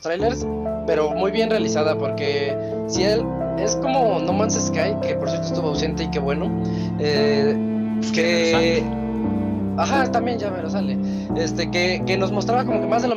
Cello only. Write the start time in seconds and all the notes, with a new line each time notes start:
0.18 F3
2.95 E3
5.02 E3
5.75 F3
7.14 A3
8.54 A3
9.59 G3
10.61 G3
11.29 G#3
12.66 B3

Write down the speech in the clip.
trailers, pero muy bien realizada, porque si él es como No Man's Sky, que por cierto estuvo ausente y qué bueno, eh, que... Ajá, también ya me lo sale. Este, que, que nos mostraba como que más de lo